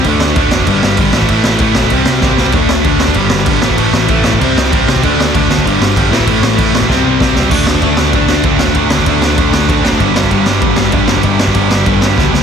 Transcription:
<<
  \new Staff \with { instrumentName = "Distorted electric guitar" } { \clef bass \time 4/4 \key g \dorian \tempo 4 = 193 <d a d'>4 <d a d'>8 <d a d'>8 <g, d g>4 <g, d g>8 <a, e a>8 | <a, e a>4 <a, e a>8 <a, e a>8 <c g c'>4 <c g c'>8 <c g c'>8 | <d a d'>4 <d a d'>8 <d a d'>8 <g, d g>4 <g, d g>8 <a, e a>8 | <a, e a>4 <a, e a>8 <a, e a>8 <c g c'>4 <c g c'>8 <c g c'>8 |
<d a d'>4 <d a d'>8 <d a d'>8 <g, d g>4 <g, d g>8 <a, e a>8 | <a, e a>4 <a, e a>8 <a, e a>8 <c g c'>4 <c g c'>8 <c g c'>8 | <d a d'>8 <d a d'>8 <d a d'>8 <d a d'>8 <d a d'>8 <d a d'>8 <d a d'>8 <d a d'>8 | <d a d'>8 <d a d'>8 <d a d'>8 <d a d'>8 <d a d'>8 <d a d'>8 <d a d'>8 <d a d'>8 |
<g, d g>8 <g, d g>8 <g, d g>8 <g, d g>8 <g, d g>8 <g, d g>8 <g, d g>8 <g, d g>8 | <g, d g>8 <g, d g>8 <g, d g>8 <g, d g>8 <g, d g>8 <g, d g>8 <g, d g>8 <g, d g>8 | }
  \new Staff \with { instrumentName = "Distorted electric guitar" } { \clef bass \time 4/4 \key g \dorian <d a d'>4 <d a d'>8 <d a d'>8 <g, d g>4 <g, d g>8 <a, e a>8 | <a, e a>4 <a, e a>8 <a, e a>8 <c g c'>4 <c g c'>8 <c g c'>8 | <d a d'>4 <d a d'>8 <d a d'>8 <g, d g>4 <g, d g>8 <a, e a>8 | <a, e a>4 <a, e a>8 <a, e a>8 <c g c'>4 <c g c'>8 <c g c'>8 |
<d a d'>4 <d a d'>8 <d a d'>8 <g, d g>4 <g, d g>8 <a, e a>8 | <a, e a>4 <a, e a>8 <a, e a>8 <c g c'>4 <c g c'>8 <c g c'>8 | <d a d'>8 <d a d'>8 <d a d'>8 <d a d'>8 <d a d'>8 <d a d'>8 <d a d'>8 <d a d'>8 | <d a d'>8 <d a d'>8 <d a d'>8 <d a d'>8 <d a d'>8 <d a d'>8 <d a d'>8 <d a d'>8 |
<g, d g>8 <g, d g>8 <g, d g>8 <g, d g>8 <g, d g>8 <g, d g>8 <g, d g>8 <g, d g>8 | <g, d g>8 <g, d g>8 <g, d g>8 <g, d g>8 <g, d g>8 <g, d g>8 <g, d g>8 <g, d g>8 | }
  \new Staff \with { instrumentName = "Distorted electric guitar" } { \clef bass \time 4/4 \key g \dorian <d a d'>2 <g, d g>4. <a, e a>8~ | <a, e a>2 <c g c'>2 | <d a d'>2 <g, d g>4. <a, e a>8~ | <a, e a>2 <c g c'>2 |
<d a d'>2 <g, d g>4. <a, e a>8~ | <a, e a>2 <c g c'>2 | <d a d'>4. <d a d'>4. <d a d'>4 | <d a d'>4. <d a d'>4. <d a d'>4 |
<g, d g>4. <g, d g>4. <g, d g>4 | <g, d g>4. <g, d g>4. <g, d g>4 | }
  \new Staff \with { instrumentName = "Picked electric bass" } { \clef bass \time 4/4 \key g \dorian d,4 d,8 f,,8 g,,8 g,,8 gis,,8 a,,8 | a,,8 a,,8 a,,8 b,,8 c,8 c,8 c,8 c,8 | d,4 d,8 d,8 g,,8 g,,8 g,,8 a,,8 | a,,8 a,,8 a,,8 a,,8 c,8 c,8 c,8 c,8 |
d,4 d,8 d,8 g,,8 g,,8 g,,8 a,,8 | a,,8 a,,8 a,,8 a,,8 c,8 c,8 c,8 cis,8 | d,4 d,8 d,8 d,8 d,8 d,4 | d,4 d,8 d,8 d,8 d,8 d,4 |
g,,4 g,,8 g,,8 g,,8 g,,8 g,,4 | g,,4 g,,8 g,,8 g,,8 g,,8 cis,4 | }
  \new DrumStaff \with { instrumentName = "Drums" } \drummode { \time 4/4 <cymc bd>8 sn8 <cymc bd>8 sn16 bd16 <cymc bd>8 sn8 <cymc bd>8 sn16 bd16 | <cymc bd>8 sn8 <cymc bd>8 sn16 bd16 <cymc bd>8 sn8 <bd sn>8 sn8 | <cymc bd>8 sn8 <cymc bd>8 sn16 bd16 <cymc bd>8 sn8 <cymc bd>8 sn16 bd16 | <cymc bd>8 sn8 <cymc bd>8 sn16 bd16 <cymc bd>8 sn8 <cymc bd>8 sn16 bd16 |
<cymc bd>8 sn8 <cymc bd>8 sn16 bd16 <cymc bd>8 sn8 <cymc bd>8 sn16 bd16 | <cymc bd>8 sn8 <cymc bd>8 sn16 bd16 <bd sn>4 <bd sn>8 sn8 | <cymc bd>8 sn16 bd16 <bd cymr>8 sn8 <bd cymr>8 sn8 <bd cymr>8 sn16 bd16 | <bd cymr>8 sn16 bd16 <bd cymr>8 sn8 <bd cymr>8 sn8 <bd cymr>8 sn16 bd16 |
<bd cymr>8 sn16 bd16 <bd cymr>8 sn8 <bd cymr>8 sn8 <bd cymr>8 sn16 bd16 | <bd cymr>8 sn16 bd16 <bd cymr>8 sn8 <bd cymr>8 sn8 <bd sn>8 sn8 | }
>>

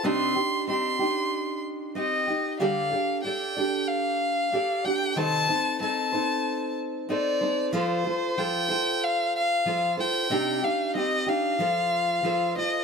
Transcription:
<<
  \new Staff \with { instrumentName = "Violin" } { \time 4/4 \key c \dorian \tempo 4 = 93 c'''4 c'''4. r8 ees''4 | f''4 g''4 f''4. g''8 | a''4 a''4. r8 d''4 | c''4 g''4 f''8 f''4 g''8~ |
g''8 f''8 ees''8 f''2 ees''8 | }
  \new Staff \with { instrumentName = "Steel-string acoustic guitar" } { \time 4/4 \key c \dorian <c c' d' ees' g'>8 <d' ees' g'>8 <c' d' ees' g'>8 <d' ees' g'>4. <c' ees' g'>8 <ees' g'>8 | <d g d' g' a' d''>8 <d' g' a' d''>8 <d' g' a' d''>8 <d' g' a' d''>4. <d' g' a' d''>8 <d' g' a' d''>8 | <c ees c' ees' a' c''>8 <c' ees' a' c''>8 <c' ees' a' c''>8 <c' ees' a' c''>4. <c' ees' a' c''>8 <c' ees' a' c''>8 | <f f' a' c''>8 <f' a' c''>8 <f f' a' c''>8 <f' a' c''>4. <f f' a' c''>8 <f' a' c''>8 |
<c c' d' ees' g'>8 <d' ees' g'>8 <c' ees' g'>8 <d' ees' g'>8 <f f' a' c''>4 <f f' a' c''>8 <f' a' c''>8 | }
>>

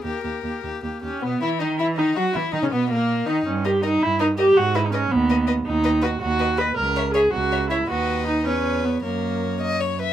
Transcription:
<<
  \new Staff \with { instrumentName = "Violin" } { \time 6/8 \key gis \minor \tempo 4. = 108 ais'4. r4. | b8 e'8 dis'8 e'8 dis'8 fis'8 | e'8 dis'16 cis'16 b8 ais4 dis'8 | r8 dis''8 dis''8 r8 dis''8 dis''8 |
r8 dis''8 dis''8 r8 dis''8 dis''8 | \key b \major r8 dis''8 dis''8 r8 dis''8 dis''8 | r8 e''8 e''8 r8 e''8 e''8 | dis''4. cis''4. |
cis''2~ cis''8 e''8 | }
  \new Staff \with { instrumentName = "Violin" } { \time 6/8 \key gis \minor g'8 g'8 g'8 g'8 g'8 g'8 | b8 e'8 dis'8 e'8 dis'8 fis'8 | e'8 dis'16 cis'16 b8 ais4 dis'8 | r8 ais'8 ais'8 r8 ais'8 ais'8 |
r8 b'8 b'8 r8 b'8 b'8 | \key b \major r8 b'8 b'8 r8 b'8 b'8 | r8 cis''8 cis''8 r8 cis''8 cis''8 | b'4. b'4. |
ais'4. dis''8 cis''8 b'8 | }
  \new Staff \with { instrumentName = "Viola" } { \time 6/8 \key gis \minor ais8 ais8 ais8 ais8 ais8 cis'8 | b8 e'8 dis'8 e'8 dis'8 fis'8 | e'8 dis'16 cis'16 b8 ais4 dis'8 | cis'8 g'8 dis'8 e'8 dis'8 g'8 |
fis'8 e'16 dis'16 cis'8 b4 r8 | \key b \major dis'4 fis'8 fis'4 b'8 | ais'4 gis'8 fis'4 e'8 | fis'4 dis'8 cis'4 b8 |
ais4. r4. | }
  \new Staff \with { instrumentName = "Cello" } { \clef bass \time 6/8 \key gis \minor dis,8 dis,8 dis,8 dis,8 dis,8 dis,8 | b,8 e8 dis8 e8 dis8 fis8 | e8 dis16 cis16 b,8 ais,4 dis8 | g,4. g,4. |
gis,4. dis,4. | \key b \major dis,4. dis,4. | cis,4. cis,4. | dis,4. e,4. |
fis,2~ fis,8 r8 | }
>>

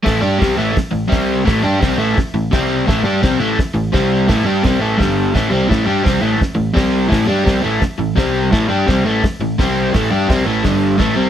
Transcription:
<<
  \new Staff \with { instrumentName = "Overdriven electric guitar" } { \clef bass \time 4/4 \key a \minor \tempo 4 = 170 <a, e a>8 <g d' g'>8 <c g c'>8 <a, e a>8 r8 <a, e>8 <c g c'>4 | <a, e a>8 <g d' g'>8 <c g c'>8 <a, e a>8 r8 <a, e>8 <c g c'>4 | <a, e a>8 <g d' g'>8 <c g c'>8 <a, e a>8 r8 <a, e>8 <c g c'>4 | <a, e a>8 <g d' g'>8 <c g c'>8 <a, e a>8 <g, d g>4 <a, e a>8 <c g c'>8 |
<a, e a>8 <g d' g'>8 <c g c'>8 <a, e a>8 r8 <a, e>8 <c g c'>4 | <a, e a>8 <g d' g'>8 <c g c'>8 <a, e a>8 r8 <a, e>8 <c g c'>4 | <a, e a>8 <g d' g'>8 <c g c'>8 <a, e a>8 r8 <a, e>8 <c g c'>4 | <a, e a>8 <g d' g'>8 <c g c'>8 <a, e a>8 <g, d g>4 <a, e a>8 <c g c'>8 | }
  \new Staff \with { instrumentName = "Picked electric bass" } { \clef bass \time 4/4 \key a \minor a,,8 g,8 c,8 a,,8 r8 a,,8 c,4 | a,,8 g,8 c,8 a,,8 r8 a,,8 c,4 | a,,8 g,8 c,8 a,,8 r8 a,,8 c,4 | a,,8 g,8 c,8 a,,8 g,,4 a,,8 c,8 |
a,,8 g,8 c,8 a,,8 r8 a,,8 c,4 | a,,8 g,8 c,8 a,,8 r8 a,,8 c,4 | a,,8 g,8 c,8 a,,8 r8 a,,8 c,4 | a,,8 g,8 c,8 a,,8 g,,4 a,,8 c,8 | }
  \new DrumStaff \with { instrumentName = "Drums" } \drummode { \time 4/4 <hho bd sn>4 <hho bd sn>4 <hho bd sn>4 <hho bd sn>4 | <hho bd sn>4 <hho bd sn>4 <hho bd sn>4 <hho bd sn>4 | <hho bd sn>4 <hho bd sn>4 <hho bd sn>4 <hho bd sn>4 | <hho bd sn>4 <hho bd sn>4 <hho bd sn>4 <hho bd sn>4 |
<hho bd sn>4 <hho bd sn>4 <hho bd sn>4 <hho bd sn>4 | <hho bd sn>4 <hho bd sn>4 <hho bd sn>4 <hho bd sn>4 | <hho bd sn>4 <hho bd sn>4 <hho bd sn>4 <hho bd sn>4 | <hho bd sn>4 <hho bd sn>4 <hho bd sn>4 <hho bd sn>4 | }
>>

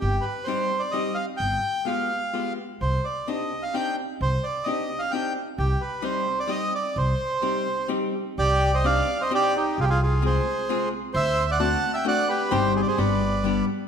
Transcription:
<<
  \new Staff \with { instrumentName = "Bandoneon" } { \time 3/4 \key c \minor \tempo 4 = 130 << { g'8 b'8 c''8. d''16 ees''8 f''8 | g''4 f''4. r8 | c''8 d''8 ees''8. f''16 g''8 r8 | c''8 d''8 ees''8. f''16 g''8 r8 |
g'8 b'8 c''8. d''16 ees''8 d''8 | c''2 r4 | d''8. ees''16 f''8. ees''16 d''8 g'8 | aes'32 g'32 aes'16 aes'8 c''4. r8 |
e''8. fis''16 a''8. g''16 fis''8 b'8 | c''8 c''32 d''32 c''16 d''4. r8 | } \\ { r2. | r2. | r2. | r2. |
r2. | r2. | g'8. c''16 d''8. c''16 g'8 ees'8 | f'16 f'16 f'8 aes'4. r8 |
c''8. d''16 fis''8. e''16 d''8 g'8 | g'8 aes'16 aes'16 b'4. r8 | } >> }
  \new Staff \with { instrumentName = "Hollow-body jazz guitar" } { \time 3/4 \key c \minor r4 <g c' ees' g'>8 r8 <g c' ees' g'>8 r8 | r4 <aes b f' g'>8 r8 <aes b f' g'>8 r8 | r4 <c' d' ees' g'>8 r8 <c' d' ees' g'>8 r8 | r4 <c' d' ees' g'>8 r8 <c' d' ees' g'>8 r8 |
r4 <g c' ees' g'>8 r8 <g c' ees' g'>8 r8 | r4 <g c' ees' g'>8 r8 <g c' ees' g'>8 r8 | r4 <c' d' ees' g'>8 r8 <c' d' ees' g'>8 r8 | r4 <aes c' f' aes'>8 r8 <aes c' f' aes'>8 r8 |
r4 <a c' d' fis'>8 r8 <a c' d' fis'>8 r8 | <g c' ees' g'>4 <g b d' g'>8 r8 <g b d' g'>8 r8 | }
  \new Staff \with { instrumentName = "Upright bass" } { \clef bass \time 3/4 \key c \minor g,,8 r2 r8 | g,,8 r2 r8 | c,8 r2 r8 | c,8 r2 r8 |
c,8 r2 r8 | c,8 r2 r8 | c,2 r4 | c,2 r4 |
d,2 r4 | g,,4 g,,2 | }
>>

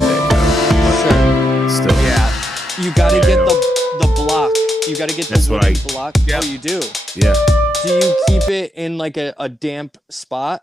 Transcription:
<<
  \new Staff \with { instrumentName = "Soft synth lead" } { \time 4/4 \key c \mixolydian \tempo 4 = 113 d''2~ d''8 r4. | \key d \dorian r4. d''8 c''8 b'4 a'8~ | a'4 r2. | r4. d''4~ d''16 c''8~ c''32 e''32 d''8 | }
  \new Staff \with { instrumentName = "Upright piano" } { \time 4/4 \key c \mixolydian r8 <e' f' a' d''>8 r16 <e' f' a'>8 r16 <c e' g' c'' e''>8 r4. | \key d \dorian r1 | r1 | r1 | }
  \new Staff \with { instrumentName = "Clean electric guitar" } { \time 4/4 \key c \mixolydian r8 <a d' e' a'>8 r16 <d f a d' e' a'>8 r16 <g c' e' c''>8 r4 <g c' e' c''>8 | \key d \dorian r1 | r1 | r1 | }
  \new Staff \with { instrumentName = "String section" } { \clef bass \time 4/4 \key c \mixolydian << { e'1 | \key d \dorian r1 | r1 | r1 | } \\ { <d f>2 <c g>2 | r1 | r1 | r1 | } >> }
  \new Staff \with { instrumentName = "Fingered electric bass" } { \clef bass \time 4/4 \key c \mixolydian r8 d,8 r16 d,8 r16 c,8 r4 c,8 | \key d \dorian r1 | r1 | r1 | }
  \new DrumStaff \with { instrumentName = "Drums" } \drummode { \time 4/4 r8 <cymc bd sn>8 r16 <bd sn>8. <bd sn>4 r8 <cymc bd sn>8 | <hh bd>8 hh16 hh16 hh16 hh16 <hh bd>16 hh16 <hh bd>8 hh16 hh16 hh8 <hh bd>16 hh16 | hh8 hh16 hh16 hh16 hh16 hh16 hh16 <hh bd>8 <hh bd>16 hh16 hh8 <hh bd>16 hh16 | hh8 hh16 hh16 hh16 hh16 <hh bd>16 hh16 <hh bd>8 hh16 hh16 hh8 <hh bd>16 hh16 | }
>>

